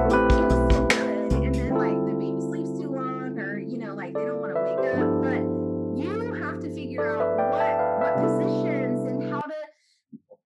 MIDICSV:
0, 0, Header, 1, 4, 480
1, 0, Start_track
1, 0, Tempo, 810811
1, 1009, Time_signature, 4, 2, 24, 8
1, 5571, End_track
2, 0, Start_track
2, 0, Title_t, "Tine electric piano"
2, 0, Program_c, 0, 4
2, 0, Control_c, 0, 64, 127
2, 0, Note_on_c, 0, 64, 60
2, 0, Note_on_c, 0, 66, 56
2, 0, Note_on_c, 0, 71, 49
2, 0, Note_on_c, 0, 72, 58
2, 0, Note_on_c, 0, 76, 55
2, 0, Note_on_c, 0, 78, 65
2, 0, Note_on_c, 0, 81, 60
2, 0, Note_on_c, 0, 83, 54
2, 30, Note_on_c, 0, 57, 70
2, 41, Note_on_c, 0, 59, 51
2, 53, Note_off_c, 0, 64, 0
2, 53, Note_on_c, 0, 64, 59
2, 57, Control_c, 0, 64, 0
2, 60, Note_off_c, 0, 66, 0
2, 60, Note_off_c, 0, 78, 0
2, 61, Note_off_c, 0, 81, 0
2, 61, Note_off_c, 0, 83, 0
2, 63, Note_off_c, 0, 72, 0
2, 66, Note_on_c, 0, 67, 71
2, 72, Note_off_c, 0, 71, 0
2, 79, Note_on_c, 0, 71, 81
2, 80, Note_on_c, 0, 60, 67
2, 87, Note_off_c, 0, 59, 0
2, 157, Control_c, 0, 64, 127
2, 171, Note_off_c, 0, 76, 0
2, 980, Note_off_c, 0, 57, 0
2, 989, Note_on_c, 0, 50, 53
2, 992, Note_off_c, 0, 64, 0
2, 998, Note_off_c, 0, 67, 0
2, 999, Note_on_c, 0, 55, 45
2, 1002, Note_off_c, 0, 60, 0
2, 1005, Note_off_c, 0, 71, 0
2, 1009, Note_on_c, 0, 60, 53
2, 1018, Control_c, 0, 64, 0
2, 1019, Note_on_c, 0, 64, 51
2, 1029, Note_on_c, 0, 65, 46
2, 1038, Note_on_c, 0, 69, 60
2, 1132, Control_c, 0, 64, 127
2, 2440, Note_off_c, 0, 69, 0
2, 2458, Note_on_c, 0, 74, 48
2, 2462, Note_on_c, 0, 69, 41
2, 2682, Note_off_c, 0, 74, 0
2, 2684, Note_off_c, 0, 69, 0
2, 2697, Note_on_c, 0, 76, 52
2, 2699, Note_on_c, 0, 71, 42
2, 2816, Note_off_c, 0, 76, 0
2, 2818, Note_off_c, 0, 71, 0
2, 2828, Note_on_c, 0, 72, 47
2, 2831, Note_on_c, 0, 67, 44
2, 2895, Note_off_c, 0, 50, 0
2, 2901, Note_off_c, 0, 55, 0
2, 2905, Note_off_c, 0, 60, 0
2, 2910, Note_off_c, 0, 64, 0
2, 2915, Note_off_c, 0, 65, 0
2, 2915, Note_on_c, 0, 43, 56
2, 2925, Note_on_c, 0, 53, 51
2, 2935, Note_on_c, 0, 59, 49
2, 2938, Control_c, 0, 64, 0
2, 2945, Note_on_c, 0, 62, 53
2, 2954, Note_on_c, 0, 64, 52
2, 2964, Note_on_c, 0, 69, 61
2, 3026, Control_c, 0, 64, 127
2, 3051, Note_off_c, 0, 72, 0
2, 3053, Note_off_c, 0, 67, 0
2, 4123, Note_off_c, 0, 69, 0
2, 4133, Note_on_c, 0, 74, 55
2, 4138, Note_on_c, 0, 69, 43
2, 4255, Note_off_c, 0, 74, 0
2, 4257, Note_off_c, 0, 69, 0
2, 4263, Note_on_c, 0, 76, 55
2, 4264, Note_on_c, 0, 71, 49
2, 4366, Note_off_c, 0, 71, 0
2, 4366, Note_off_c, 0, 76, 0
2, 4372, Note_on_c, 0, 79, 57
2, 4375, Note_on_c, 0, 74, 48
2, 4494, Note_off_c, 0, 79, 0
2, 4496, Note_off_c, 0, 74, 0
2, 4501, Note_on_c, 0, 81, 60
2, 4504, Note_on_c, 0, 76, 50
2, 4604, Note_off_c, 0, 81, 0
2, 4606, Note_off_c, 0, 76, 0
2, 4612, Note_on_c, 0, 77, 50
2, 4619, Note_on_c, 0, 71, 41
2, 4734, Note_off_c, 0, 77, 0
2, 4737, Note_off_c, 0, 71, 0
2, 4743, Note_on_c, 0, 76, 52
2, 4746, Note_on_c, 0, 71, 39
2, 4818, Note_off_c, 0, 43, 0
2, 4823, Note_off_c, 0, 53, 0
2, 4825, Note_on_c, 0, 48, 56
2, 4828, Note_off_c, 0, 59, 0
2, 4833, Note_off_c, 0, 62, 0
2, 4836, Note_on_c, 0, 55, 51
2, 4838, Note_off_c, 0, 64, 0
2, 4846, Note_on_c, 0, 59, 52
2, 4856, Control_c, 0, 64, 0
2, 4856, Note_on_c, 0, 62, 49
2, 4865, Note_on_c, 0, 64, 48
2, 4875, Note_on_c, 0, 69, 60
2, 4968, Control_c, 0, 64, 127
2, 4969, Note_off_c, 0, 76, 0
2, 4971, Note_off_c, 0, 71, 0
2, 5571, Note_off_c, 0, 48, 0
2, 5571, Note_off_c, 0, 55, 0
2, 5571, Note_off_c, 0, 59, 0
2, 5571, Note_off_c, 0, 62, 0
2, 5571, Note_off_c, 0, 64, 0
2, 5571, Note_off_c, 0, 69, 0
2, 5571, End_track
3, 0, Start_track
3, 0, Title_t, "Fingered electric bass"
3, 0, Program_c, 1, 33
3, 56, Note_on_c, 1, 33, 90
3, 255, Note_off_c, 1, 33, 0
3, 297, Note_on_c, 1, 35, 82
3, 495, Note_off_c, 1, 35, 0
3, 773, Note_on_c, 1, 37, 85
3, 973, Note_off_c, 1, 37, 0
3, 5571, End_track
4, 0, Start_track
4, 0, Title_t, "Drums"
4, 58, Note_on_c, 9, 42, 75
4, 117, Note_off_c, 9, 42, 0
4, 177, Note_on_c, 9, 36, 85
4, 236, Note_off_c, 9, 36, 0
4, 294, Note_on_c, 9, 42, 57
4, 353, Note_off_c, 9, 42, 0
4, 416, Note_on_c, 9, 36, 77
4, 420, Note_on_c, 9, 42, 40
4, 475, Note_off_c, 9, 36, 0
4, 479, Note_off_c, 9, 42, 0
4, 534, Note_on_c, 9, 26, 90
4, 535, Note_on_c, 9, 38, 103
4, 537, Note_on_c, 9, 42, 61
4, 593, Note_off_c, 9, 26, 0
4, 595, Note_off_c, 9, 38, 0
4, 596, Note_off_c, 9, 42, 0
4, 770, Note_on_c, 9, 42, 54
4, 829, Note_off_c, 9, 42, 0
4, 908, Note_on_c, 9, 42, 59
4, 967, Note_off_c, 9, 42, 0
4, 5571, End_track
0, 0, End_of_file